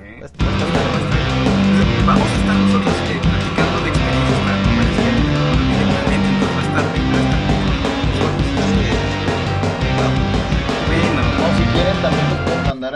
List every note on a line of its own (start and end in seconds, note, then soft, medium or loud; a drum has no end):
0.40 0.57 G1 loud
0.40 0.55 G2 medium
0.40 0.57 G3 loud
0.40 kick loud
0.40 ride medium
0.56 muted distorted electric guitar stroke medium
0.56 muted picked electric bass stroke soft
0.56 ride medium
0.75 0.91 F1 loud
0.75 0.93 F2 medium
0.75 0.93 F3 loud
0.75 snare loud
0.75 ride loud
0.93 1.10 G1 medium
0.93 1.07 G2 medium
0.93 ride medium
1.11 1.44 C2 loud
1.11 1.46 C3 loud
1.11 1.46 C4 loud
1.11 kick loud
1.11 ride loud
1.29 ride medium
1.46 1.80 G1 loud
1.46 1.82 G2 loud
1.46 1.82 G3 loud
1.46 snare loud
1.46 ride loud
1.64 ride medium
1.81 1.99 A#1 loud
1.81 1.99 A#2 loud
1.81 2.00 A#3 loud
1.81 kick loud
1.81 ride loud
2.00 2.17 G1 loud
2.00 2.17 G2 loud
2.00 2.17 G3 medium
2.00 kick loud
2.00 ride medium
2.16 2.34 A#1 loud
2.16 2.35 A#2 loud
2.16 2.36 A#3 medium
2.16 snare loud
2.16 ride loud
2.34 2.68 G1 loud
2.34 2.70 G2 loud
2.34 2.70 G3 loud
2.34 kick loud
2.34 ride medium
2.54 ride loud
2.71 muted distorted electric guitar stroke medium
2.71 muted picked electric bass stroke soft
2.71 ride medium
2.87 3.05 F1 loud
2.87 3.06 F2 loud
2.87 3.06 F3 loud
2.87 snare loud
2.87 ride medium
3.06 muted distorted electric guitar stroke medium
3.06 muted picked electric bass stroke soft
3.06 ride medium
3.23 3.41 G1 loud
3.23 3.41 G2 loud
3.23 3.42 G3 loud
3.23 kick loud
3.23 ride medium
3.40 muted distorted electric guitar stroke medium
3.40 muted picked electric bass stroke soft
3.40 ride medium
3.58 3.77 F1 loud
3.58 3.77 F2 medium
3.58 3.77 F3 loud
3.58 snare loud
3.58 ride loud
3.78 3.95 G1 medium
3.78 3.92 G2 medium
3.78 ride medium
3.95 4.28 C2 loud
3.95 4.30 C3 medium
3.95 4.30 C4 loud
3.95 kick loud
3.95 ride loud
4.12 ride medium
4.29 4.64 G1 loud
4.29 4.65 G2 loud
4.29 4.66 G3 loud
4.29 snare loud
4.29 ride loud
4.47 ride medium
4.64 4.82 A#1 loud
4.64 4.83 A#2 loud
4.64 4.83 A#3 loud
4.64 kick loud
4.64 ride loud
4.82 5.00 G1 loud
4.82 5.01 G2 medium
4.82 5.01 G3 loud
4.82 kick loud
4.82 ride medium
4.98 5.18 A#1 loud
4.98 5.16 A#2 medium
4.98 5.18 A#3 loud
4.98 snare loud
4.98 ride loud
5.17 5.51 D2 medium
5.17 5.51 D3 medium
5.17 5.53 D4 loud
5.17 kick loud
5.17 ride medium
5.35 ride loud
5.52 5.71 C2 medium
5.52 5.70 C3 loud
5.52 5.71 C4 loud
5.52 kick loud
5.52 ride medium
5.69 5.89 G1 loud
5.69 5.88 G2 medium
5.69 5.88 G3 loud
5.69 snare medium
5.87 6.07 C#2 loud
5.87 6.06 C#3 medium
5.87 6.06 C#4 loud
5.87 snare medium
6.04 6.40 G1 medium
6.04 6.42 G2 loud
6.04 6.42 G3 loud
6.04 6.06 A4 medium
6.04 6.59 A#4 loud
6.04 kick medium
6.04 snare loud
6.04 ride medium
6.25 ride medium
6.42 6.59 F1 medium
6.42 6.60 F2 medium
6.42 6.61 F3 medium
6.42 snare loud
6.42 ride loud
6.60 6.77 G1 medium
6.60 6.75 G2 medium
6.60 6.79 G4 medium
6.60 ride medium
6.78 6.97 A#4 medium
6.78 snare loud
6.78 ride medium
6.95 7.30 C2 medium
6.95 7.31 C3 medium
6.95 7.31 C4 medium
6.95 kick loud
6.95 ride medium
6.99 7.15 G4 medium
7.12 7.14 F#4 medium
7.12 snare loud
7.12 ride medium
7.16 7.50 G4 medium
7.31 7.65 G1 medium
7.31 7.67 G2 medium
7.31 7.67 G3 medium
7.31 kick loud
7.31 ride medium
7.49 kick loud
7.49 snare loud
7.49 ride medium
7.67 8.01 C#2 medium
7.67 8.03 C#3 medium
7.67 8.03 C#4 loud
7.67 kick loud
7.67 ride medium
7.85 snare loud
7.85 ride loud
8.03 8.20 G1 medium
8.03 8.21 G2 medium
8.03 8.21 G3 loud
8.03 kick loud
8.03 ride medium
8.21 8.37 G1 medium
8.21 8.36 G2 medium
8.21 snare loud
8.21 ride medium
8.39 8.54 C#2 medium
8.39 8.56 C#3 medium
8.39 8.57 C#4 medium
8.39 kick loud
8.39 ride medium
8.55 8.72 G1 medium
8.55 8.74 G2 medium
8.55 8.75 G3 loud
8.55 snare loud
8.55 ride medium
8.75 8.91 A#1 loud
8.75 8.92 A#2 medium
8.75 8.92 A#3 medium
8.75 kick loud
8.75 ride medium
8.89 9.25 G1 medium
8.89 9.26 G2 medium
8.89 9.27 G3 loud
8.89 8.92 A4 medium
8.89 kick medium
8.89 snare loud
8.89 ride medium
8.95 9.45 A#4 loud
9.11 ride medium
9.26 9.43 F1 medium
9.26 9.43 F2 medium
9.26 9.45 F3 medium
9.26 snare loud
9.26 ride loud
9.44 9.61 G1 medium
9.44 9.59 G2 medium
9.44 9.63 G4 medium
9.44 ride medium
9.63 9.82 A#4 medium
9.63 snare loud
9.63 ride medium
9.80 10.14 C2 loud
9.80 10.16 C3 medium
9.80 10.16 C4 loud
9.80 kick loud
9.80 ride medium
9.85 10.00 G4 medium
9.98 10.00 F#4 medium
9.98 10.35 G4 loud
9.98 snare loud
9.98 ride medium
10.16 10.50 G1 medium
10.16 10.51 G2 medium
10.16 10.52 G3 medium
10.16 kick loud
10.16 ride medium
10.34 kick medium
10.34 snare loud
10.34 ride medium
10.52 10.85 C#2 medium
10.52 10.87 C#3 medium
10.52 10.87 C#4 medium
10.52 kick loud
10.52 ride medium
10.67 10.70 C#5 medium
10.67 snare loud
10.67 ride loud
10.72 10.87 A#4 medium
10.72 10.88 D5 medium
10.87 11.04 G1 loud
10.87 11.03 G2 medium
10.87 11.05 G3 loud
10.87 11.05 A#4 medium
10.87 11.06 D5 medium
10.87 kick loud
10.87 ride medium
11.03 11.21 G1 medium
11.03 11.19 G2 medium
11.03 11.22 A#4 medium
11.03 11.22 D5 loud
11.03 snare loud
11.03 ride medium
11.23 11.39 C#2 loud
11.23 11.40 C#3 medium
11.23 11.40 C#4 loud
11.23 11.40 D5 medium
11.23 11.41 F5 medium
11.23 kick loud
11.23 ride medium
11.38 11.56 G1 medium
11.38 11.58 G2 medium
11.38 11.58 G3 loud
11.38 11.58 D5 medium
11.38 11.58 F5 medium
11.38 snare loud
11.38 ride medium
11.57 11.75 A#1 medium
11.57 11.75 A#2 medium
11.57 11.75 A#3 medium
11.57 11.75 D5 medium
11.57 11.76 F5 medium
11.57 kick loud
11.57 ride medium
11.74 12.09 F1 medium
11.74 12.10 F2 medium
11.74 12.10 F3 loud
11.74 11.93 D5 medium
11.74 11.94 G5 medium
11.74 kick medium
11.74 snare loud
11.74 ride medium
11.94 12.11 D5 medium
11.94 12.12 G5 medium
11.94 ride medium
12.09 12.27 D2 loud
12.09 12.28 D3 medium
12.09 12.28 D4 loud
12.09 12.28 D5 medium
12.09 12.30 G5 medium
12.09 snare loud
12.09 ride loud
12.28 12.45 F1 medium
12.28 12.44 F2 medium
12.28 12.70 F5 loud
12.28 ride medium
12.47 snare loud
12.47 ride medium
12.64 12.70 A1 loud
12.64 12.70 A2 medium
12.64 12.70 A3 medium
12.64 kick loud
12.64 ride medium